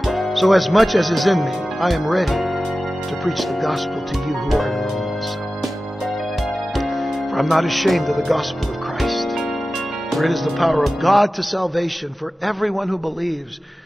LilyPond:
<<
  \new Staff \with { instrumentName = "Clean electric guitar" } { \time 6/8 \key aes \mixolydian \tempo 4. = 54 r4 <aes' f''>16 <ges' ees''>16 <ees' c''>16 bes'8 <c' aes'>8. | r2. | r2. | r2. |
r8 <des' bes'>8 <f' des''>16 <des' bes'>8 r4 r16 | }
  \new Staff \with { instrumentName = "Grand piano" } { \time 6/8 \key aes \mixolydian << { aes''16 r2 r8. | r2 f'''8 des'''16 bes''16~ | bes''16 r4. r16 <c'' ges''>16 ees''16 <f'' aes''>16 aes''16~ | aes''16 r2 r8. |
r2. | } \\ { <ees' ges' aes' c'' f'' ges''>4. <ees' ges' aes' c'' ges''>4. | <des' f' ges' bes' f''>4. <des' f' ges' bes' f''>4. | <ees' aes' ces'' c''>4. r4. | <des' f' aes' c'' f''>4. <ees' f' a' c'' f''>4. |
<des' f' aes' bes' f''>4. <des' f' bes' ces'' d'' ees''>4. | } >> }
  \new Staff \with { instrumentName = "Grand piano" } { \clef bass \time 6/8 \key aes \mixolydian <aes,, aes,>2. | <ges,, ges,>2. | <aes,, aes,>2. | <des, des>4. <f,, f,>4. |
<bes,, bes,>4. <des, des>4. | }
  \new Staff \with { instrumentName = "Tonewheel organ" } { \time 6/8 \key aes \mixolydian << { r2. | r2 r16 <ees' aes'>16 <f' bes'>16 <aes' des''>16~ | <aes' des''>16 r4. r16 <c'' f'' bes''>16 <ees'' aes''>16 <c'' f'' aes''>16 <bes' ees''>16~ | <bes' ees''>16 r2 r8. |
r2. | } \\ { <aes ees' ges' c''>2. | <ges des' bes' f''>2. | <aes c' ees' c''>2. | <aes des' f' c''>4. <a ees' f' bes' c''>4. |
<aes des' f' bes'>4. <f ces' des' ees' aes'>4. | } >> }
  \new DrumStaff \with { instrumentName = "Drums" } \drummode { \time 6/8 <hh bd>8 hh8 hh8 <hh sn>8 hh8 <hh bd>8 | <hh bd>8 hh8 hh8 <hh sn>8 hh8 <hh bd>8 | <hh bd>8 hh8 hh8 <hh sn>8 hh8 <hh bd>8 | <hh bd>8 hh8 hh8 <hh sn>8 hh8 <hh bd>8 |
<hh bd>8 hh8 hh8 <hh sn>8 hh8 <hh bd>8 | }
>>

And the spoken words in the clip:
so as much as is in me, I am ready to preach the gospel to you who are in Rome also. For I'm not ashamed of the gospel of Christ. For it is the power of God to salvation for everyone who believes,